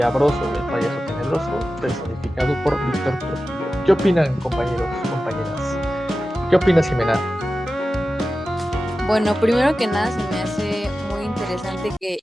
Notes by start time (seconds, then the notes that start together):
Already playing: F#3 A#3 C#4 F#4 A#4
0.02 C2 D#4 D#6, open hi-hat, ride
0.28 C#2 F3 G#3 C#4 F4 G#4 F6, kick, hi-hat pedal, ride
0.42 snare
0.55 kick, ride
0.68 F3 G#3 C#4 F4 G#4 C#6
0.81 C#3 C#4 F4 G#4 C#5, snare, ride
1.06 G#1 F3 G#3 C#4 D#4 F4 A#4 D#6, ride
1.22 snare
1.34 C#2 F4 F6, ride
1.47 F3 G#3 C#4 F4 B4
1.61 A#1, kick, ride
1.86 F3 G#3 C#4 E4 F4 G#4 C#5, snare
1.94 F4
2.05 mid tom
2.14 F1
2.24 floor tom
2.39 F#1 F#3 A#3 C#4 F#4 A#4 F#6, kick, ride
2.67 C#2 G#4 G#6, kick, ride
2.79 F#3 A#3 C#4 F#4 A#4
2.93 F#2 C#4 F#4 A#4 C#5 F#6, snare, ride
3.20 C#2 F#3 A#3 C#4 D#4 F#4 A#4 D#6, ride
3.35 snare
3.47 C#4 C#6, ride
3.59 F#3 A#3 C#4 F#4 A#4
3.73 A#1, kick, ride
3.86 C#2
3.98 B1 F#3 A#3 C#4 F#4 A#4 C#5, snare, ride
4.25 C2, ride
4.40 snare
4.51 C#2 F3 G#3 C#4 F4 G#4 F6, kick, ride
4.66 snare
4.76 F#4 F#6, kick, ride
4.91 F3 G#3 C#4 F4 A#4
5.03 C#3 C#4 F4 G#4 C#5 F6, snare, ride
5.29 G#1 F3 G#3 C#4 D#4 F4 B4 D#6, ride
5.44 snare
5.55 C#2 C#4 C#6, ride
5.70 F3 G#3 C#4 F4 G#4
5.83 A#1, kick, ride
6.08 F3 G#3 C#4 D#4 F4 G4 G#4 C#5 D#6, snare, ride
6.17 G#4
6.35 F1 F4 F6, kick, ride
6.61 F#1 F#3 A#3 C#4 F#4 A#4 F#6, kick, ride
6.87 C#2, kick, ride
7.01 F#3 A#3 C#4 F#4 G#4 G#6
7.14 F#2 C#4 F#4 A#4 C#5, snare, ride
7.39 C#2 F#3 A#3 C#4 F#4 A#4 F#6, ride
7.66 C#4 C#6, ride
7.79 F#3 A#3 C#4 F#4 A#4
7.94 A#1, kick, ride
8.07 C#2
8.18 E1 F#3 A#3 C#4 D#4 F#4 A#4 C#5 D#6, snare, ride
8.45 F1 F4 F6, ride
8.60 snare
8.71 F#1 F#3 A#3 C#4 F#4 A#4, kick, ride
8.87 snare
8.98 F#4 F#6, kick, ride
9.12 F#3 A#3 C#4 F#4 A#4
9.24 F#2 C#4 D#4 F#4 A#4 C#5 D#6, snare, ride
9.51 C#2 F#3 A#3 C#4 F#4 A#4 C#6, ride
9.79 F#4 F#6, snare
9.90 F#2 F#3 A#3 C#4 F#4 C#5, snare
10.04 D#2, snare
10.18 C#2, snare
10.30 A#1 F#3 A#3 C#4 D#4 F#4 A#4 C#5, snare
10.45 snare
10.58 F1, snare
10.71 snare
10.83 F#1 F#3 A#3 C#4 F#4 A#4, kick, crash
10.97 snare
11.09 F#3 A#3 C#4 F#4, kick, closed hi-hat
11.24 F#1 B3
11.36 A#1 C#4 F#4 A#4 C#5, snare, closed hi-hat
11.50 F#3 A#3 C#4 F#4
11.63 B1 C#4, closed hi-hat
11.76 F#3 A#3 C#4 D#4, snare, closed hi-hat
11.90 C#2 F4, kick, closed hi-hat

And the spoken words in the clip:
a el payaso tenebroso, personificado por Víctor Trujillo. ¿Qué opinan, compañeros, compañeras? ¿Qué opinas, Jimena? Bueno, primero que nada, se me hace muy interesante que